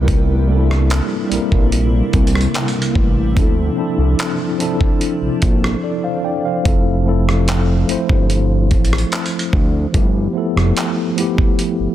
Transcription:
Already playing: analog synth bass C2, ambient pad C3 G3 A#3 E4, tine electric piano G3 A#3 C4 E4 F4 A#4 B4
0.08 kick, closed hi-hat
0.47 tine electric piano G3 A#3 C4 D4
0.52 tine electric piano A4
0.57 tine electric piano E4
0.71 cross-stick
0.90 clap, closed hi-hat
1.29 analog synth bass A#1, tine electric piano G3 A#3 C4 E4, closed hi-hat
1.34 tine electric piano A#4
1.52 analog synth bass A#1, kick
1.72 closed hi-hat
2.13 analog synth bass C2, kick, closed hi-hat
2.27 closed hi-hat
2.35 cross-stick
2.41 closed hi-hat
2.54 clap, closed hi-hat
2.68 closed hi-hat
2.82 closed hi-hat
2.95 analog synth bass A1, kick
3.35 analog synth bass D2, tine electric piano F3 C4 D4 E4, ambient pad F3 D4, kick, closed hi-hat
3.39 tine electric piano A4
3.76 tine electric piano F3 C4 D4 E4
3.80 tine electric piano A4
3.98 analog synth bass C2
4.19 clap, closed hi-hat
4.58 tine electric piano F3 C4 D4 E4, closed hi-hat
4.62 tine electric piano A4
4.81 kick
5.01 closed hi-hat
5.22 analog synth bass A#1
5.42 analog synth bass A#1, kick, closed hi-hat
5.64 cross-stick
5.84 tine electric piano A4 D5
6.04 tine electric piano C5 F5
6.24 tine electric piano D5 G5
6.45 tine electric piano C5 F5
6.63 analog synth bass F1, tine electric piano F3 A3 C4 E4, kick, closed hi-hat
6.68 tine electric piano A4
7.04 tine electric piano F3 A3 C4 E4
7.09 tine electric piano A4
7.29 cross-stick
7.48 clap, closed hi-hat
7.87 analog synth bass G1, tine electric piano F3 A3 C4 E4, closed hi-hat
7.91 tine electric piano C5
8.09 analog synth bass G1, kick
8.30 closed hi-hat
8.71 analog synth bass A1, kick, closed hi-hat
8.85 closed hi-hat
8.93 cross-stick
8.98 closed hi-hat
9.12 clap, closed hi-hat
9.26 closed hi-hat
9.39 closed hi-hat
9.53 analog synth bass D2, kick
9.92 analog synth bass G1, tine electric piano F3 A3 B3 E4, kick, closed hi-hat
9.97 tine electric piano G4
10.33 tine electric piano F3 A3 B3 E4
10.38 tine electric piano A4
10.56 analog synth bass F1, cross-stick
10.77 clap, closed hi-hat
11.15 tine electric piano F3 A3 B3 E4, closed hi-hat
11.20 tine electric piano G4
11.38 kick
11.59 closed hi-hat
11.79 analog synth bass G1

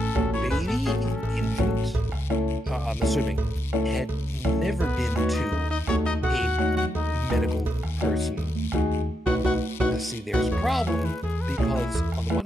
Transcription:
Already playing: clarinet C#4, trumpet A4
0.15 fingered electric bass A1, upright piano C#4 F#4 A4, bombo low, bombo rim, high conga, low timbale, short guiro
0.33 clarinet E4, trumpet C#5, short guiro
0.50 fingered electric bass F#1, clarinet C#4, trumpet B4, bombo low, cowbell, long guiro
0.68 fingered electric bass A1, clarinet B3, trumpet A4
0.85 clarinet A3, upright piano C#4 F#4 A4, trumpet G#4, bombo rim, high conga, short guiro
1.04 clarinet C#4, trumpet A4, low conga, short guiro
1.23 fingered electric bass A1, cowbell, long guiro
1.41 high conga
1.58 fingered electric bass A1, upright piano C#4 F#4 A4, bombo low, bombo rim, high conga, low conga, short guiro
1.77 short guiro
1.94 fingered electric bass A1, bombo low, cowbell, long guiro
2.12 fingered electric bass C#2, bombo rim
2.30 upright piano C#4 E4 A4, bombo rim, high conga, short guiro
2.48 short guiro
2.66 fingered electric bass C#2, cowbell, long guiro
3.01 fingered electric bass C#2, upright piano C#4 E4 A4, bombo low, bombo rim, high conga, low timbale, short guiro
3.20 short guiro
3.37 fingered electric bass A1, bombo low, cowbell, long guiro
3.55 fingered electric bass C#2
3.73 upright piano C#4 E4 A4, bombo rim, high conga, short guiro
3.91 short guiro
4.09 fingered electric bass C#2, cowbell, long guiro
4.45 fingered electric bass C#2, upright piano C#4 E4 A4, bombo low, bombo rim, high conga, low conga, short guiro
4.63 short guiro
4.80 fingered electric bass B1, clarinet B3, trumpet B4, bombo low, cowbell, long guiro
4.98 fingered electric bass D#2
5.16 upright piano D#4 F#4 B4, clarinet F#4, trumpet C#5, bombo rim, high conga, short guiro
5.34 clarinet D#4, trumpet D#5, short guiro
5.51 fingered electric bass D#2, cowbell, long guiro
5.70 clarinet D#4, trumpet D#5
5.87 fingered electric bass D#2, upright piano D#4 F#4 A4, clarinet F#4, trumpet C#5, bombo low, bombo rim, high conga, low timbale, short guiro
6.05 clarinet D#4, trumpet D#5, short guiro
6.23 fingered electric bass B1, clarinet F#4, trumpet F#5, bombo low, cowbell, long guiro
6.42 fingered electric bass D#2
6.58 upright piano D#4 F#4 C#5, bombo rim, high conga, short guiro
6.77 clarinet F#4, trumpet F#5, low conga, short guiro
6.95 fingered electric bass D#2, clarinet D#4, trumpet D#5, cowbell, long guiro
7.30 fingered electric bass D#2, upright piano D#4 F#4 B4, bombo low, bombo rim, high conga, low conga, short guiro
7.48 short guiro
7.66 fingered electric bass B1, bombo low, cowbell, long guiro
7.83 fingered electric bass D#2, bombo rim
8.01 upright piano D#4 F#4 C#5, bombo rim, high conga, short guiro
8.20 short guiro
8.37 fingered electric bass D#2, cowbell, long guiro
8.55 high conga
8.72 fingered electric bass D#2, upright piano D#4 F#4 G#4, bombo low, bombo rim, high conga, short guiro
8.92 short guiro
9.26 fingered electric bass B1, upright piano D#4 F#4 B4, clarinet F#4, trumpet F#5, bombo low, high conga, high timbale, long guiro
9.44 fingered electric bass B1, upright piano D#4 F#4 B4, clarinet F#4, trumpet F#5, bombo low, high conga, high timbale, long guiro
9.80 fingered electric bass B1, upright piano D#4 F#4 B4, clarinet F#4, trumpet F#5, bombo low, high conga, high timbale, long guiro
10.33 fingered electric bass B1, upright piano D#4 F#4 B4, clarinet F#4, trumpet F#5, bombo low, high conga, high timbale, long guiro
10.51 fingered electric bass E2, trumpet C#5, bombo low, cowbell, long guiro
10.69 trumpet E5, bombo rim
10.87 upright piano E4 G#4 B4, trumpet C#5, bombo rim, high conga, short guiro
11.05 trumpet B4, short guiro
11.23 fingered electric bass E2, trumpet G#4, cowbell, long guiro
11.41 trumpet B4
11.58 fingered electric bass B1, upright piano E4 G#4 C#5, trumpet G#4, bombo low, bombo rim, high conga, low timbale, short guiro
11.76 trumpet E4, short guiro
11.94 fingered electric bass E2, bombo low, cowbell, long guiro
12.12 bombo rim
12.30 upright piano E4 G#4 B4, bombo rim, high conga, short guiro

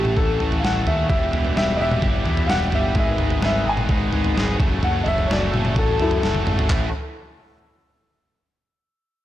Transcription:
Already playing: picked electric bass A1, overdriven electric guitar A2 E3 A3 C#4 A4, upright piano G4, transistor combo organ A4 F#5 C#6 E6
0.05 mid tom
0.17 picked electric bass A1, overdriven electric guitar E3 A3 C#4 A4, upright piano A4, kick, floor tom
0.39 picked electric bass A1, overdriven electric guitar A2 E3 A3 C#4 A4, floor tom
0.52 floor tom
0.60 overdriven electric guitar E3 A3, upright piano F5
0.64 picked electric bass A1, overdriven electric guitar C#4 A4, upright piano F#5, snare
0.86 picked electric bass D#2, overdriven electric guitar A3 C#4 A4, upright piano E5, floor tom
1.09 picked electric bass E1, overdriven electric guitar E2 B2 E3 G3 E4 G4, transistor combo organ G4 F#5 B5, upright piano E5, kick, floor tom
1.32 picked electric bass E1, overdriven electric guitar E3 G3 E4 G4, floor tom
1.45 floor tom
1.55 picked electric bass E1, overdriven electric guitar E2 B2 E3 G3 E4 G4, upright piano E5, snare
1.76 picked electric bass E1, overdriven electric guitar E2 B2 G3 E4 G4, upright piano D#5
1.81 overdriven electric guitar E3, upright piano E5
1.91 mid tom
2.01 picked electric bass G1, overdriven electric guitar E3 G3 E4 G4, kick, floor tom
2.24 overdriven electric guitar E2 B2 E3 G3 E4 G4, picked electric bass E2, floor tom
2.37 floor tom
2.46 picked electric bass E1, overdriven electric guitar E3 G3 E4 G4, upright piano F5 F#5, snare
2.70 picked electric bass G1, overdriven electric guitar E3 G3 E4 G4, floor tom
2.75 upright piano E5
2.95 picked electric bass G#1, overdriven electric guitar G#2 D#3 G#3 B3 D#4 G#4, transistor combo organ G#4 B4 D#6, kick, floor tom
2.99 upright piano E5
3.18 picked electric bass G#1, overdriven electric guitar G#3 B3 D#4 G#4, floor tom
3.30 floor tom
3.42 picked electric bass G#1, overdriven electric guitar G#2 D#3 G#3 B3 D#4 G#4, upright piano E5, snare
3.64 picked electric bass G#1, overdriven electric guitar G#2 D#3 G#3 B3 D#4 G#4, upright piano G5
3.69 upright piano G#5
3.77 mid tom
3.88 picked electric bass G#1, overdriven electric guitar G#3 B3 D#4 G#4, kick, floor tom
4.11 picked electric bass G#1, overdriven electric guitar G#2 D#3 G#3 B3 D#4 G#4, floor tom
4.24 floor tom
4.35 picked electric bass G#1, overdriven electric guitar G#3 B3 D#4 G#4, snare
4.59 picked electric bass F#1, overdriven electric guitar F#2 C#3 F#3 A3 C#4 A4, transistor combo organ F#4 E5 A5 C#6, kick, floor tom
4.83 picked electric bass F#1, overdriven electric guitar F#2 C#3 F#3 A3 C#4 A4, upright piano F#5, floor tom
5.03 picked electric bass F#1, overdriven electric guitar C#4 A4, upright piano D#5, floor tom
5.08 overdriven electric guitar F#3 A3, upright piano E5
5.18 floor tom
5.26 overdriven electric guitar F#2 C#3, upright piano C#5
5.31 picked electric bass F#1, overdriven electric guitar F#3 A3 C#4 A4, upright piano D5, snare
5.51 picked electric bass F#1, overdriven electric guitar F#2 C#3 F#3 A3 C#4 A4, mid tom
5.65 mid tom
5.75 picked electric bass A1, overdriven electric guitar F#3 A3 C#4 A4, upright piano A4, kick, floor tom
5.88 floor tom
5.99 picked electric bass F#2, overdriven electric guitar F#2 C#3 F#3 A3 C#4 A4, upright piano E4 A4, floor tom
6.11 floor tom
6.21 picked electric bass F#1, overdriven electric guitar F#3 A3 C#4 A4, snare
6.35 high tom
6.46 picked electric bass G#1, overdriven electric guitar F#3 A3 C#4 A4, mid tom
6.59 floor tom
6.69 picked electric bass A1, overdriven electric guitar A2 E3 A3 C#4 E4 A4, transistor combo organ A3 A4 C#5 F#5, kick, clap, floor tom

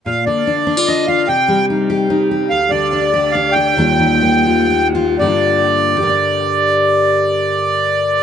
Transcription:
0.06 steel-string acoustic guitar A#2, accordion F5
0.26 steel-string acoustic guitar D3, accordion D5
0.47 steel-string acoustic guitar D4
0.67 steel-string acoustic guitar D4
0.77 steel-string acoustic guitar F4
0.87 steel-string acoustic guitar D4, accordion D#5
1.07 steel-string acoustic guitar F4, accordion F5
1.28 steel-string acoustic guitar C3, accordion G5
1.48 steel-string acoustic guitar G3
1.70 steel-string acoustic guitar D#4
1.90 steel-string acoustic guitar G4
2.10 steel-string acoustic guitar D#4
2.31 steel-string acoustic guitar G4
2.50 steel-string acoustic guitar D2, accordion F5
2.70 steel-string acoustic guitar D3, accordion D5
2.93 steel-string acoustic guitar D4
3.14 steel-string acoustic guitar G4
3.31 steel-string acoustic guitar D4, accordion F5
3.52 steel-string acoustic guitar G4, accordion G5
3.77 steel-string acoustic guitar D#2 D#3 G3 A#3 F4
3.99 steel-string acoustic guitar D#3
4.23 steel-string acoustic guitar A#3
4.46 steel-string acoustic guitar F4
4.70 steel-string acoustic guitar A#3
4.95 steel-string acoustic guitar F4
5.19 steel-string acoustic guitar G2 D3, accordion D5
5.24 steel-string acoustic guitar A#3 D4 F4
5.97 steel-string acoustic guitar G4
6.03 steel-string acoustic guitar A#4
6.09 steel-string acoustic guitar D5

